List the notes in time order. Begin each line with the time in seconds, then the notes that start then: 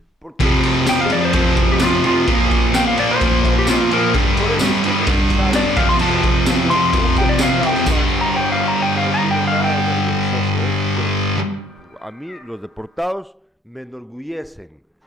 0.40 F2 C3 F3, kick, ride
0.63 ride
0.86 F2 C3 F3 G5, snare, ride, tambourine
1.01 F5
1.10 F2 C3 F3 D5, ride
1.25 C5
1.33 F2 C3 F3, kick, ride
1.57 kick, ride
1.72 G4
1.79 F2 C3 F3 F4, snare, ride, tambourine
2.03 F2 C3 F3 F4, ride
2.27 A#2 F3 A#3, kick, ride
2.51 kick, ride
2.74 A#2 F3 A#3 G5, snare, ride, tambourine
2.87 F5
2.97 A#2 F3 A#3 D5, ride
3.11 C5
3.21 A#2 F3 A#3, kick, ride
3.45 kick, ride
3.59 G4
3.66 A#2 F3 A#3 F4, snare, ride, tambourine
3.91 A#2 F3 A#3 A#4, ride
4.14 G2 D3 G3, kick, ride
4.37 ride
4.59 G2 D3 G3, snare, ride, tambourine
4.84 G2 D3 G3, ride
5.07 G2 D3 G3, kick, ride
5.30 kick, ride
5.53 G2 D3 G3 D5, snare, ride, tambourine
5.77 F2 C3 F3 F5, kick, ride
5.89 C6, snare
5.99 F2 C3 F3 A5, ride
6.23 kick, ride
6.46 F2 C3 F3, snare, ride, tambourine
6.70 F2 C3 F3 C6, ride
6.93 F2 C3 F3, kick, ride
7.16 G5, kick, ride
7.29 D5
7.39 F2 C3 F3, snare, ride, tambourine
7.43 F5
7.62 F2 C3 F3, ride
7.67 G5
7.75 snare
7.85 G2 D3, kick, crash, tambourine
7.89 G3
8.21 A#5
8.36 G5
8.52 F5
8.68 A#5
8.82 G5
8.97 F5
9.14 A#5
9.31 G5
9.47 F5
9.64 G5